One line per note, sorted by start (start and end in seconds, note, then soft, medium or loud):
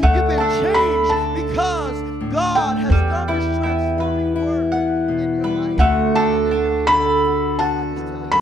0.00 2.87 D2 medium
0.00 2.91 A3 medium
0.00 0.11 E4 medium
0.00 0.11 E5 medium
0.00 0.40 F#5 medium
0.04 2.91 D2 medium
0.38 0.74 D4 medium
0.38 0.75 D4 medium
0.38 1.11 A4 medium
0.38 2.95 F#5 medium
0.38 0.76 A5 medium
0.74 2.99 D4 medium
0.74 1.48 D4 medium
0.74 1.12 B5 loud
1.09 2.91 D3 medium
1.09 2.55 A4 medium
1.09 2.59 A5 medium
1.49 1.84 D4 medium
1.85 2.92 D4 medium
2.21 2.92 A2 medium
2.55 2.88 A3 medium
2.55 2.99 A4 medium
2.55 3.95 G5 medium
2.90 5.74 E2 medium
2.90 5.75 E2 medium
2.90 5.79 G3 medium
3.28 3.62 E4 medium
3.28 4.34 E4 medium
3.28 3.99 B4 medium
3.63 4.72 B3 medium
3.63 5.86 E4 medium
3.98 5.74 E3 medium
3.98 5.43 B4 medium
4.36 5.75 E4 medium
4.72 5.76 B3 medium
4.72 5.87 F#5 medium
5.08 5.75 B2 medium
5.44 5.80 G3 medium
5.44 5.87 B4 medium
5.78 8.40 D2 medium
5.78 7.95 D2 medium
5.78 6.87 D3 medium
5.78 8.40 A3 medium
5.78 6.14 F#4 medium
5.78 6.16 F#5 medium
6.15 6.51 D4 medium
6.15 6.51 F#4 medium
6.15 6.86 A4 medium
6.15 7.59 F#5 medium
6.15 6.89 A5 loud
6.51 8.40 D4 medium
6.51 7.23 F#4 medium
6.87 8.40 D3 medium
6.87 8.31 A4 medium
6.87 7.55 B5 loud
7.25 7.58 F#4 medium
7.59 8.40 F#4 medium
7.59 8.40 F#5 medium
7.59 8.27 A5 medium
7.96 8.32 E2 medium
8.32 8.40 F#2 medium
8.32 8.40 A4 medium
8.32 8.40 B5 loud